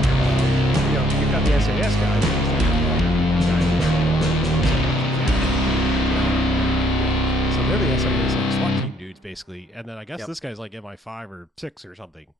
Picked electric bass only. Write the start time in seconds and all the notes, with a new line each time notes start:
0.04 C1
0.76 C#1
1.47 G#1
2.23 C#1
2.60 D#1
2.99 F1
3.81 D#1
4.64 C1
5.28 C1